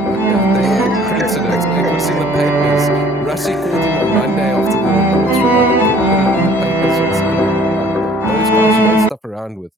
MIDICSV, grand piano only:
0, 0, Header, 1, 2, 480
1, 0, Start_track
1, 0, Key_signature, 0, "major"
1, 0, Tempo, 563910
1, 1262, Time_signature, 4, 2, 24, 8
1, 7740, End_track
2, 0, Start_track
2, 0, Title_t, "Grand piano"
2, 0, Program_c, 0, 0
2, 0, Control_c, 0, 64, 127
2, 0, Note_on_c, 0, 36, 45
2, 0, Note_on_c, 0, 60, 38
2, 0, Note_on_c, 0, 64, 34
2, 0, Note_on_c, 0, 67, 37
2, 50, Note_off_c, 0, 60, 0
2, 50, Note_on_c, 0, 60, 36
2, 54, Note_off_c, 0, 64, 0
2, 54, Note_on_c, 0, 64, 34
2, 58, Note_off_c, 0, 67, 0
2, 58, Note_on_c, 0, 67, 39
2, 270, Note_off_c, 0, 60, 0
2, 271, Note_off_c, 0, 64, 0
2, 274, Note_off_c, 0, 67, 0
2, 294, Note_off_c, 0, 36, 0
2, 294, Note_on_c, 0, 36, 47
2, 308, Control_c, 0, 64, 0
2, 455, Control_c, 0, 64, 127
2, 530, Note_off_c, 0, 36, 0
2, 542, Note_on_c, 0, 60, 37
2, 545, Note_on_c, 0, 65, 35
2, 547, Note_on_c, 0, 69, 38
2, 989, Note_off_c, 0, 60, 0
2, 990, Note_off_c, 0, 65, 0
2, 992, Note_off_c, 0, 69, 0
2, 1022, Note_on_c, 0, 60, 35
2, 1024, Note_on_c, 0, 65, 33
2, 1029, Note_on_c, 0, 69, 37
2, 1239, Note_off_c, 0, 60, 0
2, 1240, Note_off_c, 0, 65, 0
2, 1243, Note_off_c, 0, 69, 0
2, 1268, Note_on_c, 0, 35, 50
2, 1279, Control_c, 0, 64, 0
2, 1408, Control_c, 0, 64, 127
2, 1500, Note_off_c, 0, 35, 0
2, 1503, Note_on_c, 0, 62, 36
2, 1507, Note_on_c, 0, 65, 39
2, 1511, Note_on_c, 0, 67, 37
2, 1949, Note_off_c, 0, 62, 0
2, 1951, Note_off_c, 0, 65, 0
2, 1953, Note_off_c, 0, 67, 0
2, 1987, Note_on_c, 0, 62, 38
2, 1989, Note_on_c, 0, 65, 36
2, 1993, Note_on_c, 0, 67, 41
2, 2200, Note_off_c, 0, 62, 0
2, 2201, Note_off_c, 0, 65, 0
2, 2203, Note_off_c, 0, 67, 0
2, 2220, Note_on_c, 0, 35, 48
2, 2453, Note_off_c, 0, 35, 0
2, 2462, Note_on_c, 0, 62, 38
2, 2465, Note_on_c, 0, 65, 38
2, 2470, Note_on_c, 0, 67, 42
2, 2904, Note_off_c, 0, 62, 0
2, 2905, Note_off_c, 0, 65, 0
2, 2908, Note_off_c, 0, 67, 0
2, 2934, Note_on_c, 0, 62, 38
2, 2938, Note_on_c, 0, 65, 37
2, 2940, Note_on_c, 0, 67, 44
2, 3148, Note_off_c, 0, 62, 0
2, 3150, Note_off_c, 0, 65, 0
2, 3151, Note_off_c, 0, 67, 0
2, 3174, Note_on_c, 0, 36, 51
2, 3188, Control_c, 0, 64, 0
2, 3300, Control_c, 0, 64, 127
2, 3401, Note_off_c, 0, 36, 0
2, 3410, Note_on_c, 0, 60, 42
2, 3413, Note_on_c, 0, 64, 39
2, 3418, Note_on_c, 0, 67, 42
2, 3848, Note_off_c, 0, 60, 0
2, 3849, Note_off_c, 0, 64, 0
2, 3851, Note_off_c, 0, 67, 0
2, 3880, Note_on_c, 0, 60, 43
2, 3884, Note_on_c, 0, 64, 40
2, 3887, Note_on_c, 0, 67, 45
2, 4097, Note_off_c, 0, 60, 0
2, 4099, Note_off_c, 0, 64, 0
2, 4101, Note_off_c, 0, 67, 0
2, 4125, Note_on_c, 0, 40, 56
2, 4137, Control_c, 0, 64, 0
2, 4289, Control_c, 0, 64, 127
2, 4357, Note_off_c, 0, 40, 0
2, 4364, Note_on_c, 0, 60, 43
2, 4367, Note_on_c, 0, 64, 43
2, 4370, Note_on_c, 0, 67, 49
2, 4812, Note_off_c, 0, 60, 0
2, 4813, Note_off_c, 0, 64, 0
2, 4815, Note_off_c, 0, 67, 0
2, 4847, Note_on_c, 0, 60, 40
2, 4853, Note_on_c, 0, 64, 41
2, 4854, Note_on_c, 0, 67, 43
2, 5063, Note_off_c, 0, 60, 0
2, 5066, Note_off_c, 0, 64, 0
2, 5066, Note_off_c, 0, 67, 0
2, 5090, Note_on_c, 0, 36, 58
2, 5102, Control_c, 0, 64, 0
2, 5215, Control_c, 0, 64, 127
2, 5320, Note_off_c, 0, 36, 0
2, 5328, Note_on_c, 0, 60, 42
2, 5332, Note_on_c, 0, 64, 44
2, 5336, Note_on_c, 0, 67, 47
2, 5767, Note_off_c, 0, 60, 0
2, 5769, Note_off_c, 0, 64, 0
2, 5771, Note_off_c, 0, 67, 0
2, 5803, Note_on_c, 0, 60, 46
2, 5808, Note_on_c, 0, 64, 41
2, 5812, Note_on_c, 0, 67, 48
2, 6018, Note_off_c, 0, 60, 0
2, 6021, Note_off_c, 0, 64, 0
2, 6023, Note_off_c, 0, 67, 0
2, 6046, Note_on_c, 0, 43, 55
2, 6278, Note_off_c, 0, 43, 0
2, 6287, Note_on_c, 0, 60, 48
2, 6291, Note_on_c, 0, 64, 49
2, 6294, Note_on_c, 0, 67, 52
2, 6732, Note_off_c, 0, 60, 0
2, 6734, Note_off_c, 0, 64, 0
2, 6735, Note_off_c, 0, 67, 0
2, 6766, Note_on_c, 0, 60, 43
2, 6769, Note_on_c, 0, 64, 45
2, 6774, Note_on_c, 0, 67, 47
2, 6983, Note_off_c, 0, 60, 0
2, 6985, Note_off_c, 0, 64, 0
2, 6987, Note_off_c, 0, 67, 0
2, 7013, Note_on_c, 0, 36, 58
2, 7022, Control_c, 0, 64, 0
2, 7142, Control_c, 0, 64, 127
2, 7245, Note_off_c, 0, 36, 0
2, 7248, Note_on_c, 0, 57, 45
2, 7251, Note_on_c, 0, 64, 46
2, 7256, Note_on_c, 0, 69, 48
2, 7696, Note_off_c, 0, 57, 0
2, 7697, Note_off_c, 0, 64, 0
2, 7700, Note_off_c, 0, 69, 0
2, 7740, End_track
0, 0, End_of_file